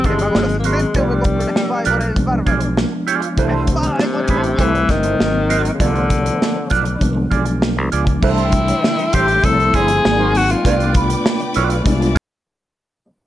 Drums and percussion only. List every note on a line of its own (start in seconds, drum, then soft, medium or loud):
0.04 kick medium
0.04 closed hi-hat soft
0.19 closed hi-hat soft
0.35 snare medium
0.49 closed hi-hat soft
0.64 closed hi-hat medium
0.79 closed hi-hat soft
0.94 kick medium
0.94 closed hi-hat medium
1.24 kick medium
1.24 closed hi-hat medium
1.40 closed hi-hat medium
1.56 snare medium
1.85 closed hi-hat medium
2.01 closed hi-hat soft
2.16 kick medium
2.16 closed hi-hat medium
2.47 kick medium
2.47 closed hi-hat soft
2.60 closed hi-hat medium
2.77 snare loud
3.08 closed hi-hat medium
3.22 closed hi-hat soft
3.37 kick medium
3.37 closed hi-hat medium
3.67 kick medium
3.67 closed hi-hat medium
3.83 closed hi-hat medium
3.99 snare loud
4.28 kick medium
4.28 closed hi-hat medium
4.44 closed hi-hat soft
4.59 kick medium
4.59 closed hi-hat medium
4.75 closed hi-hat soft
4.89 kick medium
4.89 snare soft
4.89 closed hi-hat soft
5.03 closed hi-hat soft
5.20 snare loud
5.50 closed hi-hat medium
5.65 closed hi-hat soft
5.80 kick medium
5.80 closed hi-hat medium
5.96 closed hi-hat soft
6.10 kick medium
6.10 closed hi-hat medium
6.26 closed hi-hat medium
6.42 snare medium
6.70 kick medium
6.70 closed hi-hat medium
6.85 closed hi-hat soft
7.01 kick medium
7.01 closed hi-hat medium
7.32 kick medium
7.32 closed hi-hat medium
7.45 closed hi-hat soft
7.62 snare loud
7.92 closed hi-hat medium
8.07 kick medium
8.07 closed hi-hat soft
8.22 kick medium
8.22 crash medium
8.38 closed hi-hat soft
8.52 kick medium
8.52 closed hi-hat medium
8.68 closed hi-hat medium
8.84 snare medium
8.99 closed hi-hat soft
9.13 kick medium
9.13 closed hi-hat medium
9.28 closed hi-hat soft
9.44 kick medium
9.44 closed hi-hat medium
9.60 closed hi-hat soft
9.74 kick medium
9.74 closed hi-hat medium
9.88 closed hi-hat medium
10.05 snare loud
10.35 open hi-hat medium
10.50 closed hi-hat medium
10.65 kick medium
10.65 closed hi-hat medium
10.80 closed hi-hat soft
10.94 kick medium
10.94 closed hi-hat medium
11.10 closed hi-hat medium
11.26 snare loud
11.40 closed hi-hat soft
11.54 closed hi-hat medium
11.70 closed hi-hat soft
11.86 kick loud
11.86 closed hi-hat medium
12.02 closed hi-hat soft